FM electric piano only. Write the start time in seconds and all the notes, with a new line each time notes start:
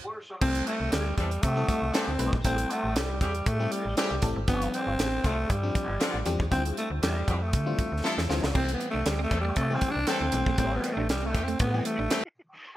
0.41 G3 A3 C4 E4 A4
1.56 G3 A3 C4 E4 A4
1.93 G3 A3 C4 E4 A4
2.19 G3 A3 C4 E4 B4
2.44 G3 A3 C4 E4 A4
3.59 G3 A3 C4 E4 G4
3.96 G3 A3 C4 E4 A4
4.21 G3 A3 C4 E4 A4
4.48 F3 G3 C4 D4 G4
5.63 F3 G3 C4 D4 G4
6.00 F3 G3 C4 D4 F4
6.25 F3 G3 C4 D4 G4
6.51 G3 C4 D4 E4 F4
7.66 E3 G3 C4 D4 F4
8.03 E3 G3 C4 D4 F4
8.29 E3 G3 C4 D4 F4
8.54 E3 G3 A3 C4 G4
9.70 E3 G3 A3 C4 G4
10.07 E3 G3 A3 C4 A4
10.33 E3 G3 A3 C4 G4
10.58 E3 G3 A3 C4 G4
11.73 E3 G3 A3 C4 G4
12.11 E3 G3 A3 C4 A4